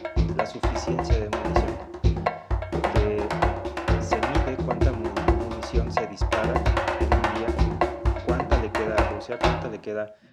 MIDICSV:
0, 0, Header, 1, 5, 480
1, 0, Start_track
1, 0, Tempo, 463320
1, 178, Time_signature, 4, 2, 24, 8
1, 10659, End_track
2, 0, Start_track
2, 0, Title_t, "Bombo"
2, 170, Note_on_c, 9, 37, 34
2, 170, Note_on_c, 9, 43, 98
2, 273, Note_off_c, 9, 37, 0
2, 273, Note_off_c, 9, 43, 0
2, 407, Note_on_c, 9, 37, 98
2, 510, Note_off_c, 9, 37, 0
2, 659, Note_on_c, 9, 43, 89
2, 762, Note_off_c, 9, 43, 0
2, 1022, Note_on_c, 9, 37, 81
2, 1126, Note_off_c, 9, 37, 0
2, 1139, Note_on_c, 9, 43, 109
2, 1243, Note_off_c, 9, 43, 0
2, 1262, Note_on_c, 9, 37, 30
2, 1366, Note_off_c, 9, 37, 0
2, 1373, Note_on_c, 9, 37, 28
2, 1476, Note_off_c, 9, 37, 0
2, 1503, Note_on_c, 9, 37, 25
2, 1607, Note_off_c, 9, 37, 0
2, 1617, Note_on_c, 9, 37, 97
2, 1617, Note_on_c, 9, 43, 92
2, 1721, Note_off_c, 9, 37, 0
2, 1721, Note_off_c, 9, 43, 0
2, 1868, Note_on_c, 9, 37, 32
2, 1971, Note_off_c, 9, 37, 0
2, 2113, Note_on_c, 9, 43, 107
2, 2217, Note_off_c, 9, 43, 0
2, 2351, Note_on_c, 9, 37, 110
2, 2454, Note_off_c, 9, 37, 0
2, 2596, Note_on_c, 9, 43, 94
2, 2700, Note_off_c, 9, 43, 0
2, 2720, Note_on_c, 9, 37, 30
2, 2824, Note_off_c, 9, 37, 0
2, 2953, Note_on_c, 9, 37, 83
2, 3057, Note_off_c, 9, 37, 0
2, 3069, Note_on_c, 9, 43, 111
2, 3172, Note_off_c, 9, 43, 0
2, 3439, Note_on_c, 9, 37, 28
2, 3542, Note_off_c, 9, 37, 0
2, 3554, Note_on_c, 9, 37, 97
2, 3554, Note_on_c, 9, 43, 94
2, 3658, Note_off_c, 9, 37, 0
2, 3658, Note_off_c, 9, 43, 0
2, 4027, Note_on_c, 9, 43, 101
2, 4131, Note_off_c, 9, 43, 0
2, 4277, Note_on_c, 9, 37, 103
2, 4380, Note_off_c, 9, 37, 0
2, 4514, Note_on_c, 9, 43, 100
2, 4617, Note_off_c, 9, 43, 0
2, 4636, Note_on_c, 9, 37, 32
2, 4739, Note_off_c, 9, 37, 0
2, 4876, Note_on_c, 9, 37, 78
2, 4979, Note_off_c, 9, 37, 0
2, 4995, Note_on_c, 9, 43, 109
2, 5099, Note_off_c, 9, 43, 0
2, 5359, Note_on_c, 9, 37, 30
2, 5463, Note_off_c, 9, 37, 0
2, 5471, Note_on_c, 9, 37, 95
2, 5471, Note_on_c, 9, 43, 103
2, 5575, Note_off_c, 9, 37, 0
2, 5575, Note_off_c, 9, 43, 0
2, 5951, Note_on_c, 9, 43, 99
2, 6054, Note_off_c, 9, 43, 0
2, 6185, Note_on_c, 9, 37, 110
2, 6289, Note_off_c, 9, 37, 0
2, 6430, Note_on_c, 9, 43, 90
2, 6534, Note_off_c, 9, 43, 0
2, 6564, Note_on_c, 9, 37, 30
2, 6667, Note_off_c, 9, 37, 0
2, 6795, Note_on_c, 9, 37, 91
2, 6899, Note_off_c, 9, 37, 0
2, 6906, Note_on_c, 9, 43, 116
2, 7009, Note_off_c, 9, 43, 0
2, 7263, Note_on_c, 9, 37, 34
2, 7367, Note_off_c, 9, 37, 0
2, 7375, Note_on_c, 9, 37, 113
2, 7375, Note_on_c, 9, 43, 106
2, 7479, Note_off_c, 9, 37, 0
2, 7479, Note_off_c, 9, 43, 0
2, 7863, Note_on_c, 9, 43, 112
2, 7967, Note_off_c, 9, 43, 0
2, 7981, Note_on_c, 9, 37, 39
2, 8085, Note_off_c, 9, 37, 0
2, 8094, Note_on_c, 9, 37, 116
2, 8198, Note_off_c, 9, 37, 0
2, 8339, Note_on_c, 9, 43, 100
2, 8442, Note_off_c, 9, 43, 0
2, 8700, Note_on_c, 9, 37, 88
2, 8803, Note_off_c, 9, 37, 0
2, 8821, Note_on_c, 9, 37, 33
2, 8821, Note_on_c, 9, 43, 109
2, 8925, Note_off_c, 9, 37, 0
2, 8925, Note_off_c, 9, 43, 0
2, 9188, Note_on_c, 9, 37, 29
2, 9292, Note_off_c, 9, 37, 0
2, 9305, Note_on_c, 9, 37, 96
2, 9305, Note_on_c, 9, 43, 88
2, 9408, Note_off_c, 9, 37, 0
2, 9408, Note_off_c, 9, 43, 0
2, 9780, Note_on_c, 9, 43, 87
2, 9884, Note_off_c, 9, 43, 0
2, 10659, End_track
3, 0, Start_track
3, 0, Title_t, "Djembe"
3, 179, Note_on_c, 9, 64, 73
3, 283, Note_off_c, 9, 64, 0
3, 300, Note_on_c, 9, 62, 58
3, 300, Note_on_c, 9, 63, 58
3, 404, Note_off_c, 9, 62, 0
3, 404, Note_off_c, 9, 63, 0
3, 427, Note_on_c, 9, 62, 25
3, 531, Note_off_c, 9, 62, 0
3, 656, Note_on_c, 9, 62, 78
3, 668, Note_off_c, 9, 62, 0
3, 668, Note_on_c, 9, 62, 80
3, 772, Note_off_c, 9, 62, 0
3, 785, Note_on_c, 9, 63, 90
3, 888, Note_off_c, 9, 63, 0
3, 902, Note_on_c, 9, 63, 83
3, 902, Note_on_c, 9, 64, 85
3, 903, Note_off_c, 9, 63, 0
3, 903, Note_on_c, 9, 63, 84
3, 1005, Note_off_c, 9, 64, 0
3, 1007, Note_off_c, 9, 63, 0
3, 1023, Note_on_c, 9, 63, 80
3, 1028, Note_on_c, 9, 62, 64
3, 1126, Note_off_c, 9, 63, 0
3, 1131, Note_off_c, 9, 62, 0
3, 1153, Note_on_c, 9, 62, 24
3, 1257, Note_off_c, 9, 62, 0
3, 1276, Note_on_c, 9, 62, 28
3, 1375, Note_off_c, 9, 62, 0
3, 1375, Note_on_c, 9, 62, 86
3, 1396, Note_off_c, 9, 62, 0
3, 1396, Note_on_c, 9, 62, 85
3, 1499, Note_off_c, 9, 62, 0
3, 1500, Note_on_c, 9, 63, 94
3, 1522, Note_on_c, 9, 62, 24
3, 1522, Note_on_c, 9, 64, 64
3, 1603, Note_off_c, 9, 63, 0
3, 1615, Note_on_c, 9, 63, 93
3, 1625, Note_off_c, 9, 62, 0
3, 1625, Note_off_c, 9, 64, 0
3, 1642, Note_off_c, 9, 63, 0
3, 1642, Note_on_c, 9, 63, 85
3, 1742, Note_off_c, 9, 63, 0
3, 1742, Note_on_c, 9, 63, 89
3, 1765, Note_on_c, 9, 64, 39
3, 1845, Note_off_c, 9, 63, 0
3, 1869, Note_off_c, 9, 64, 0
3, 1884, Note_on_c, 9, 62, 47
3, 1988, Note_off_c, 9, 62, 0
3, 2010, Note_on_c, 9, 62, 67
3, 2113, Note_off_c, 9, 62, 0
3, 2125, Note_on_c, 9, 64, 78
3, 2229, Note_off_c, 9, 64, 0
3, 2244, Note_on_c, 9, 62, 62
3, 2244, Note_on_c, 9, 63, 67
3, 2348, Note_off_c, 9, 62, 0
3, 2348, Note_off_c, 9, 63, 0
3, 2598, Note_on_c, 9, 62, 84
3, 2702, Note_off_c, 9, 62, 0
3, 2824, Note_on_c, 9, 63, 81
3, 2841, Note_off_c, 9, 63, 0
3, 2841, Note_on_c, 9, 63, 85
3, 2841, Note_on_c, 9, 64, 87
3, 2942, Note_on_c, 9, 62, 87
3, 2944, Note_off_c, 9, 63, 0
3, 2944, Note_off_c, 9, 64, 0
3, 2968, Note_off_c, 9, 62, 0
3, 2968, Note_on_c, 9, 62, 72
3, 3064, Note_off_c, 9, 62, 0
3, 3064, Note_on_c, 9, 62, 88
3, 3168, Note_off_c, 9, 62, 0
3, 3300, Note_on_c, 9, 63, 82
3, 3329, Note_on_c, 9, 62, 85
3, 3403, Note_off_c, 9, 63, 0
3, 3426, Note_off_c, 9, 62, 0
3, 3426, Note_on_c, 9, 62, 90
3, 3451, Note_off_c, 9, 62, 0
3, 3451, Note_on_c, 9, 62, 24
3, 3451, Note_on_c, 9, 64, 57
3, 3546, Note_off_c, 9, 62, 0
3, 3546, Note_on_c, 9, 62, 94
3, 3555, Note_off_c, 9, 64, 0
3, 3573, Note_on_c, 9, 63, 78
3, 3650, Note_off_c, 9, 62, 0
3, 3676, Note_off_c, 9, 63, 0
3, 3694, Note_on_c, 9, 62, 57
3, 3782, Note_on_c, 9, 63, 82
3, 3798, Note_off_c, 9, 62, 0
3, 3886, Note_off_c, 9, 63, 0
3, 3908, Note_on_c, 9, 62, 73
3, 4011, Note_off_c, 9, 62, 0
3, 4019, Note_on_c, 9, 62, 89
3, 4049, Note_on_c, 9, 64, 71
3, 4122, Note_off_c, 9, 62, 0
3, 4153, Note_off_c, 9, 64, 0
3, 4160, Note_on_c, 9, 63, 59
3, 4262, Note_off_c, 9, 63, 0
3, 4262, Note_on_c, 9, 63, 96
3, 4366, Note_off_c, 9, 63, 0
3, 4380, Note_on_c, 9, 62, 93
3, 4484, Note_off_c, 9, 62, 0
3, 4506, Note_on_c, 9, 62, 86
3, 4513, Note_off_c, 9, 62, 0
3, 4513, Note_on_c, 9, 62, 73
3, 4617, Note_off_c, 9, 62, 0
3, 4750, Note_on_c, 9, 63, 84
3, 4750, Note_on_c, 9, 64, 74
3, 4853, Note_off_c, 9, 63, 0
3, 4853, Note_off_c, 9, 64, 0
3, 4874, Note_on_c, 9, 62, 64
3, 4978, Note_off_c, 9, 62, 0
3, 4984, Note_on_c, 9, 64, 102
3, 5088, Note_off_c, 9, 64, 0
3, 5109, Note_on_c, 9, 63, 89
3, 5213, Note_off_c, 9, 63, 0
3, 5225, Note_on_c, 9, 63, 85
3, 5240, Note_on_c, 9, 62, 77
3, 5328, Note_off_c, 9, 63, 0
3, 5343, Note_off_c, 9, 62, 0
3, 5351, Note_on_c, 9, 62, 93
3, 5366, Note_off_c, 9, 62, 0
3, 5366, Note_on_c, 9, 62, 24
3, 5366, Note_on_c, 9, 64, 60
3, 5470, Note_off_c, 9, 62, 0
3, 5470, Note_off_c, 9, 64, 0
3, 5470, Note_on_c, 9, 64, 127
3, 5478, Note_on_c, 9, 63, 68
3, 5573, Note_off_c, 9, 64, 0
3, 5582, Note_off_c, 9, 63, 0
3, 5596, Note_on_c, 9, 63, 78
3, 5602, Note_on_c, 9, 62, 57
3, 5700, Note_off_c, 9, 63, 0
3, 5706, Note_off_c, 9, 62, 0
3, 5709, Note_on_c, 9, 63, 88
3, 5812, Note_off_c, 9, 63, 0
3, 5830, Note_on_c, 9, 62, 73
3, 5934, Note_off_c, 9, 62, 0
3, 5961, Note_on_c, 9, 64, 73
3, 6064, Note_off_c, 9, 64, 0
3, 6079, Note_on_c, 9, 62, 58
3, 6079, Note_on_c, 9, 63, 64
3, 6182, Note_off_c, 9, 62, 0
3, 6182, Note_off_c, 9, 63, 0
3, 6437, Note_on_c, 9, 62, 80
3, 6541, Note_off_c, 9, 62, 0
3, 6552, Note_on_c, 9, 62, 113
3, 6656, Note_off_c, 9, 62, 0
3, 6671, Note_on_c, 9, 62, 75
3, 6676, Note_on_c, 9, 63, 77
3, 6676, Note_on_c, 9, 64, 76
3, 6775, Note_off_c, 9, 62, 0
3, 6779, Note_off_c, 9, 63, 0
3, 6779, Note_off_c, 9, 64, 0
3, 6785, Note_on_c, 9, 64, 85
3, 6799, Note_on_c, 9, 62, 64
3, 6889, Note_off_c, 9, 64, 0
3, 6899, Note_off_c, 9, 62, 0
3, 6899, Note_on_c, 9, 62, 89
3, 7003, Note_off_c, 9, 62, 0
3, 7012, Note_on_c, 9, 62, 104
3, 7115, Note_off_c, 9, 62, 0
3, 7125, Note_on_c, 9, 62, 93
3, 7158, Note_off_c, 9, 62, 0
3, 7158, Note_on_c, 9, 62, 88
3, 7260, Note_on_c, 9, 64, 90
3, 7262, Note_off_c, 9, 62, 0
3, 7279, Note_off_c, 9, 64, 0
3, 7279, Note_on_c, 9, 62, 26
3, 7279, Note_on_c, 9, 64, 66
3, 7378, Note_off_c, 9, 62, 0
3, 7378, Note_on_c, 9, 62, 86
3, 7382, Note_off_c, 9, 64, 0
3, 7397, Note_on_c, 9, 63, 73
3, 7481, Note_off_c, 9, 62, 0
3, 7500, Note_off_c, 9, 63, 0
3, 7501, Note_on_c, 9, 62, 112
3, 7512, Note_off_c, 9, 62, 0
3, 7512, Note_on_c, 9, 62, 56
3, 7615, Note_off_c, 9, 62, 0
3, 7622, Note_on_c, 9, 62, 75
3, 7725, Note_off_c, 9, 62, 0
3, 7750, Note_on_c, 9, 64, 87
3, 7854, Note_off_c, 9, 64, 0
3, 7860, Note_on_c, 9, 63, 102
3, 7871, Note_on_c, 9, 64, 80
3, 7964, Note_off_c, 9, 63, 0
3, 7975, Note_off_c, 9, 64, 0
3, 7990, Note_on_c, 9, 62, 62
3, 7990, Note_on_c, 9, 63, 61
3, 8094, Note_off_c, 9, 62, 0
3, 8094, Note_off_c, 9, 63, 0
3, 8104, Note_on_c, 9, 63, 108
3, 8207, Note_off_c, 9, 63, 0
3, 8344, Note_on_c, 9, 62, 78
3, 8345, Note_on_c, 9, 63, 106
3, 8448, Note_off_c, 9, 62, 0
3, 8449, Note_off_c, 9, 63, 0
3, 8585, Note_on_c, 9, 63, 108
3, 8588, Note_off_c, 9, 63, 0
3, 8588, Note_on_c, 9, 63, 83
3, 8588, Note_on_c, 9, 64, 76
3, 8691, Note_off_c, 9, 63, 0
3, 8691, Note_off_c, 9, 64, 0
3, 8713, Note_on_c, 9, 62, 62
3, 8816, Note_off_c, 9, 62, 0
3, 8821, Note_on_c, 9, 63, 119
3, 8925, Note_off_c, 9, 63, 0
3, 9063, Note_on_c, 9, 62, 111
3, 9071, Note_off_c, 9, 62, 0
3, 9071, Note_on_c, 9, 62, 85
3, 9174, Note_off_c, 9, 62, 0
3, 9195, Note_on_c, 9, 64, 62
3, 9299, Note_off_c, 9, 64, 0
3, 9306, Note_on_c, 9, 62, 118
3, 9315, Note_on_c, 9, 63, 67
3, 9409, Note_off_c, 9, 62, 0
3, 9419, Note_off_c, 9, 63, 0
3, 9434, Note_on_c, 9, 62, 57
3, 9538, Note_off_c, 9, 62, 0
3, 9778, Note_on_c, 9, 62, 123
3, 9789, Note_on_c, 9, 64, 80
3, 9881, Note_off_c, 9, 62, 0
3, 9893, Note_off_c, 9, 64, 0
3, 10659, End_track
4, 0, Start_track
4, 0, Title_t, "Shekere"
4, 179, Note_on_c, 9, 82, 58
4, 282, Note_off_c, 9, 82, 0
4, 549, Note_on_c, 9, 82, 21
4, 653, Note_off_c, 9, 82, 0
4, 675, Note_on_c, 9, 82, 18
4, 778, Note_off_c, 9, 82, 0
4, 1151, Note_on_c, 9, 82, 61
4, 1254, Note_off_c, 9, 82, 0
4, 1398, Note_on_c, 9, 82, 20
4, 1502, Note_off_c, 9, 82, 0
4, 2116, Note_on_c, 9, 82, 61
4, 2220, Note_off_c, 9, 82, 0
4, 2840, Note_on_c, 9, 82, 15
4, 2944, Note_off_c, 9, 82, 0
4, 3071, Note_on_c, 9, 82, 62
4, 3175, Note_off_c, 9, 82, 0
4, 3798, Note_on_c, 9, 82, 19
4, 3902, Note_off_c, 9, 82, 0
4, 4034, Note_on_c, 9, 82, 54
4, 4137, Note_off_c, 9, 82, 0
4, 4750, Note_on_c, 9, 82, 17
4, 4853, Note_off_c, 9, 82, 0
4, 4988, Note_on_c, 9, 82, 60
4, 5091, Note_off_c, 9, 82, 0
4, 5708, Note_on_c, 9, 82, 21
4, 5811, Note_off_c, 9, 82, 0
4, 5941, Note_on_c, 9, 82, 59
4, 6044, Note_off_c, 9, 82, 0
4, 6898, Note_on_c, 9, 82, 62
4, 7002, Note_off_c, 9, 82, 0
4, 7628, Note_on_c, 9, 82, 22
4, 7731, Note_off_c, 9, 82, 0
4, 7864, Note_on_c, 9, 82, 69
4, 7968, Note_off_c, 9, 82, 0
4, 8108, Note_on_c, 9, 82, 21
4, 8211, Note_off_c, 9, 82, 0
4, 8477, Note_on_c, 9, 82, 21
4, 8581, Note_off_c, 9, 82, 0
4, 8821, Note_on_c, 9, 82, 67
4, 8925, Note_off_c, 9, 82, 0
4, 9302, Note_on_c, 9, 82, 19
4, 9406, Note_off_c, 9, 82, 0
4, 9781, Note_on_c, 9, 82, 86
4, 9885, Note_off_c, 9, 82, 0
4, 10659, End_track
5, 0, Start_track
5, 0, Title_t, "Drums"
5, 51, Note_on_c, 9, 56, 59
5, 154, Note_off_c, 9, 56, 0
5, 194, Note_on_c, 9, 63, 29
5, 194, Note_on_c, 9, 64, 88
5, 298, Note_off_c, 9, 63, 0
5, 298, Note_off_c, 9, 64, 0
5, 317, Note_on_c, 9, 63, 64
5, 408, Note_on_c, 9, 56, 75
5, 420, Note_off_c, 9, 63, 0
5, 441, Note_on_c, 9, 63, 31
5, 511, Note_off_c, 9, 56, 0
5, 544, Note_off_c, 9, 63, 0
5, 777, Note_on_c, 9, 56, 55
5, 881, Note_off_c, 9, 56, 0
5, 921, Note_on_c, 9, 64, 86
5, 1025, Note_off_c, 9, 64, 0
5, 1136, Note_on_c, 9, 56, 58
5, 1240, Note_off_c, 9, 56, 0
5, 1527, Note_on_c, 9, 63, 24
5, 1527, Note_on_c, 9, 64, 66
5, 1625, Note_on_c, 9, 56, 57
5, 1631, Note_off_c, 9, 63, 0
5, 1631, Note_off_c, 9, 64, 0
5, 1642, Note_on_c, 9, 63, 83
5, 1728, Note_off_c, 9, 56, 0
5, 1745, Note_off_c, 9, 63, 0
5, 2120, Note_on_c, 9, 64, 81
5, 2224, Note_off_c, 9, 64, 0
5, 2239, Note_on_c, 9, 63, 60
5, 2343, Note_off_c, 9, 63, 0
5, 2345, Note_on_c, 9, 56, 72
5, 2368, Note_on_c, 9, 63, 29
5, 2448, Note_off_c, 9, 56, 0
5, 2471, Note_off_c, 9, 63, 0
5, 2716, Note_on_c, 9, 56, 51
5, 2820, Note_off_c, 9, 56, 0
5, 2847, Note_on_c, 9, 64, 89
5, 2951, Note_off_c, 9, 64, 0
5, 2965, Note_on_c, 9, 63, 65
5, 3068, Note_off_c, 9, 63, 0
5, 3074, Note_on_c, 9, 56, 57
5, 3178, Note_off_c, 9, 56, 0
5, 3203, Note_on_c, 9, 63, 24
5, 3307, Note_off_c, 9, 63, 0
5, 3444, Note_on_c, 9, 64, 66
5, 3546, Note_on_c, 9, 56, 57
5, 3548, Note_off_c, 9, 64, 0
5, 3559, Note_on_c, 9, 63, 80
5, 3650, Note_off_c, 9, 56, 0
5, 3663, Note_off_c, 9, 63, 0
5, 4041, Note_on_c, 9, 64, 94
5, 4144, Note_off_c, 9, 64, 0
5, 4155, Note_on_c, 9, 63, 60
5, 4259, Note_off_c, 9, 63, 0
5, 4267, Note_on_c, 9, 56, 67
5, 4370, Note_off_c, 9, 56, 0
5, 4632, Note_on_c, 9, 56, 50
5, 4736, Note_off_c, 9, 56, 0
5, 4765, Note_on_c, 9, 64, 81
5, 4869, Note_off_c, 9, 64, 0
5, 4888, Note_on_c, 9, 63, 59
5, 4984, Note_on_c, 9, 56, 56
5, 4992, Note_off_c, 9, 63, 0
5, 5087, Note_off_c, 9, 56, 0
5, 5134, Note_on_c, 9, 63, 21
5, 5238, Note_off_c, 9, 63, 0
5, 5380, Note_on_c, 9, 64, 57
5, 5469, Note_on_c, 9, 56, 59
5, 5484, Note_off_c, 9, 64, 0
5, 5490, Note_on_c, 9, 63, 73
5, 5573, Note_off_c, 9, 56, 0
5, 5594, Note_off_c, 9, 63, 0
5, 5963, Note_on_c, 9, 64, 74
5, 6067, Note_off_c, 9, 64, 0
5, 6079, Note_on_c, 9, 63, 52
5, 6183, Note_off_c, 9, 63, 0
5, 6189, Note_on_c, 9, 56, 67
5, 6292, Note_off_c, 9, 56, 0
5, 6540, Note_on_c, 9, 56, 50
5, 6644, Note_off_c, 9, 56, 0
5, 6669, Note_on_c, 9, 64, 72
5, 6773, Note_off_c, 9, 64, 0
5, 6792, Note_on_c, 9, 63, 52
5, 6896, Note_off_c, 9, 63, 0
5, 6903, Note_on_c, 9, 56, 48
5, 7007, Note_off_c, 9, 56, 0
5, 7267, Note_on_c, 9, 64, 57
5, 7371, Note_off_c, 9, 64, 0
5, 7387, Note_on_c, 9, 56, 47
5, 7392, Note_on_c, 9, 63, 75
5, 7491, Note_off_c, 9, 56, 0
5, 7495, Note_off_c, 9, 63, 0
5, 7749, Note_on_c, 9, 56, 51
5, 7853, Note_off_c, 9, 56, 0
5, 7871, Note_on_c, 9, 63, 23
5, 7871, Note_on_c, 9, 64, 81
5, 7975, Note_off_c, 9, 63, 0
5, 7975, Note_off_c, 9, 64, 0
5, 7994, Note_on_c, 9, 63, 54
5, 8096, Note_on_c, 9, 56, 67
5, 8097, Note_off_c, 9, 63, 0
5, 8110, Note_on_c, 9, 63, 24
5, 8199, Note_off_c, 9, 56, 0
5, 8214, Note_off_c, 9, 63, 0
5, 8455, Note_on_c, 9, 56, 47
5, 8474, Note_on_c, 9, 63, 25
5, 8558, Note_off_c, 9, 56, 0
5, 8578, Note_off_c, 9, 63, 0
5, 8588, Note_on_c, 9, 63, 22
5, 8588, Note_on_c, 9, 64, 72
5, 8692, Note_off_c, 9, 63, 0
5, 8692, Note_off_c, 9, 64, 0
5, 8713, Note_on_c, 9, 63, 59
5, 8816, Note_off_c, 9, 63, 0
5, 8821, Note_on_c, 9, 56, 47
5, 8832, Note_on_c, 9, 63, 24
5, 8924, Note_off_c, 9, 56, 0
5, 8936, Note_off_c, 9, 63, 0
5, 9193, Note_on_c, 9, 64, 56
5, 9294, Note_on_c, 9, 56, 53
5, 9296, Note_off_c, 9, 64, 0
5, 9321, Note_on_c, 9, 63, 71
5, 9397, Note_off_c, 9, 56, 0
5, 9424, Note_off_c, 9, 63, 0
5, 9656, Note_on_c, 9, 56, 48
5, 9760, Note_off_c, 9, 56, 0
5, 9771, Note_on_c, 9, 56, 72
5, 9799, Note_on_c, 9, 64, 86
5, 9875, Note_off_c, 9, 56, 0
5, 9903, Note_off_c, 9, 64, 0
5, 10659, End_track
0, 0, End_of_file